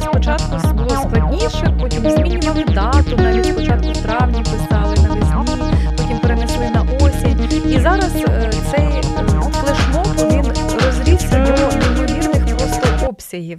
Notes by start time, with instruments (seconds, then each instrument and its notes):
Already playing: string section D#4 A#4 F#5
0.01 acid bass D#4
0.13 acid bass G#3, kick
0.26 acid bass A#3
0.39 analog synth bass D#1, acid bass D#3, open hi-hat
0.52 acid bass E3
0.64 acid bass D#4, kick
0.78 acid bass C#3
0.89 analog synth bass D#1, acid bass C#4, open hi-hat
1.03 analog synth bass D#1, acid bass D#3
1.15 acid bass D#3, kick
1.28 acid bass D#4
1.40 analog synth bass D#1, acid bass D#4, open hi-hat
1.54 analog synth bass D#1, acid bass D#4
1.66 acid bass E3, kick
1.79 acid bass D#3
1.91 analog synth bass D#1, acid bass D#3, open hi-hat
2.05 acid bass D#3, alto saxophone D#4
2.17 acid bass F#3, kick
2.30 acid bass A#3, string section G#5
2.42 analog synth bass D#1, acid bass D#4, open hi-hat
2.56 acid bass D#4
2.67 acid bass E3, kick
2.81 acid bass D#3
2.93 analog synth bass D#2, acid bass D#3, open hi-hat
3.06 analog synth bass D#1, acid bass D#3
3.18 acid bass C#4, alto saxophone F#4, kick
3.32 acid bass A#3
3.44 analog synth bass D#1, acid bass D#4, open hi-hat
3.57 analog synth bass D#1, acid bass D#4
3.69 acid bass D#3, kick
3.83 acid bass D#4
3.94 analog synth bass D#1, acid bass D#4, open hi-hat
4.08 acid bass D#4
4.20 acid bass G#3, kick
4.34 acid bass A#3
4.45 analog synth bass D#1, acid bass D#3, open hi-hat
4.59 acid bass D#3
4.71 acid bass D#3, kick
4.85 acid bass D#4
4.96 analog synth bass D#2, acid bass C#3, open hi-hat
5.10 analog synth bass D#1, acid bass D#4
5.22 acid bass D#3, kick
5.35 acid bass D#4
5.47 analog synth bass D#1, acid bass D#4, open hi-hat
5.60 analog synth bass D#1, acid bass D#4
5.72 acid bass E3, kick
5.86 acid bass D#3
5.98 analog synth bass D#1, acid bass D#3, open hi-hat
6.11 acid bass D#3
6.23 acid bass F#3, kick
6.37 acid bass A#3
6.49 analog synth bass D#1, acid bass D#4, open hi-hat
6.62 acid bass D#4
6.74 acid bass E3, kick
6.87 acid bass D#3
6.99 analog synth bass D#2, acid bass D#3, open hi-hat
7.13 analog synth bass D#1, acid bass D#3
7.25 acid bass C#4, kick
7.39 acid bass A#3
7.50 analog synth bass D#1, acid bass D#4, open hi-hat
7.64 analog synth bass D#1, acid bass D#4
7.76 acid bass D#3, kick
7.89 acid bass D#4
8.01 analog synth bass D#1, acid bass D#4, open hi-hat
8.15 acid bass D#4
8.27 acid bass G#3, kick
8.40 acid bass A#3
8.52 analog synth bass D#1, acid bass D#3, open hi-hat
8.65 acid bass D#3
8.78 acid bass D#3, kick
8.91 acid bass D#4
9.03 analog synth bass D#1, acid bass C#3, open hi-hat
9.16 analog synth bass D#1, acid bass D#4
9.28 acid bass D#3, kick, shaker
9.42 acid bass D#4, cross-stick, shaker
9.54 analog synth bass D#1, acid bass D#4, open hi-hat
9.67 analog synth bass D#1, acid bass D#4, shaker
9.79 acid bass E3, kick, clap, shaker
9.93 acid bass D#3, shaker
10.05 analog synth bass D#1, acid bass D#3, cross-stick, open hi-hat
10.18 acid bass D#3, alto saxophone D#4, shaker
10.30 acid bass F#3, kick, shaker
10.43 acid bass A#3, string section F#5, shaker
10.55 analog synth bass D#1, acid bass D#4, open hi-hat
10.69 acid bass D#4, cross-stick, shaker
10.81 acid bass E3, kick, clap, shaker
10.94 acid bass D#3, shaker
11.06 analog synth bass D#2, acid bass D#3, open hi-hat
11.20 analog synth bass D#1, acid bass D#3, shaker
11.31 alto saxophone C#4, acid bass C#4, kick, shaker
11.45 acid bass A#3, cross-stick, shaker
11.57 analog synth bass D#1, acid bass D#4, clap, open hi-hat
11.71 analog synth bass D#1, acid bass D#4, shaker
11.82 acid bass D#3, kick, clap, shaker
11.96 acid bass D#4, shaker
12.08 analog synth bass D#1, acid bass D#4, open hi-hat
12.21 acid bass D#4, shaker
12.33 acid bass G#3, kick, shaker
12.47 acid bass A#3, shaker
12.59 analog synth bass D#1, acid bass D#3, open hi-hat
12.72 acid bass D#3, cross-stick, shaker
12.84 acid bass D#3, kick, clap, shaker
12.98 acid bass D#4, shaker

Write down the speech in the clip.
Спочатку було складніше, потім змінювали дату, навіть спочатку в травні писали навесні, потім перенесли на осінь. І зараз е, цей е, флешмоб він розрісся до неймовірних просто обсягів.